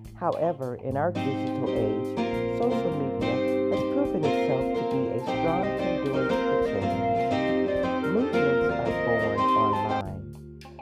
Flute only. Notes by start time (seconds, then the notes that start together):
5.21 A5
5.29 G5
5.63 D#5
5.79 D5
5.98 C5
6.14 A#4
6.30 C5
6.65 D#5
6.82 F5
7.26 F5
7.33 D#5
7.66 D5
7.83 C5
8.02 A#4
8.19 A4
8.33 A#4
8.70 D5
8.85 D#5
9.36 C6
9.73 A5
9.89 G5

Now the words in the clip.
However, in our digital age, social media has proven itself to be a strong conduit for change. Movements are born online.